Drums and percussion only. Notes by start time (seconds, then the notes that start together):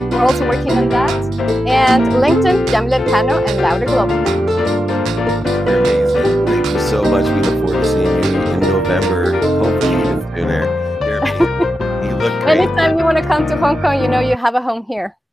0.11 tambourine
0.29 clap, tambourine
0.52 tambourine
0.69 tambourine
0.91 tambourine
1.09 clap, tambourine
1.32 tambourine
1.48 tambourine
1.70 tambourine
1.88 clap, tambourine
2.10 tambourine
2.28 tambourine
2.50 tambourine
2.68 clap, tambourine
2.91 tambourine
3.08 tambourine
3.30 tambourine
3.48 clap, tambourine
3.70 tambourine
3.88 tambourine
4.09 tambourine
4.27 clap, tambourine
4.50 tambourine
4.67 tambourine
4.88 tambourine
5.06 clap, tambourine
5.29 tambourine
5.47 tambourine
5.68 tambourine
5.85 clap, tambourine
6.08 tambourine
6.25 tambourine
6.47 tambourine
6.65 clap, tambourine
6.87 tambourine
7.05 tambourine
7.26 tambourine
7.44 clap, tambourine
7.67 tambourine
7.84 tambourine
8.05 tambourine
8.23 clap, tambourine
8.46 tambourine
8.63 tambourine
8.85 tambourine
9.02 clap, tambourine
9.25 tambourine
9.42 tambourine
9.63 tambourine
9.82 clap, tambourine
10.04 tambourine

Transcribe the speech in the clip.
We're also working on that. And LinkedIn, Yamilette Cano, and Louder Global. You're amazing. Thank you so much. We look forward to seeing you in November, hopefully yes. even sooner. You're amazing. you look great. Anytime you want to come to Hong Kong, you know you have a home here.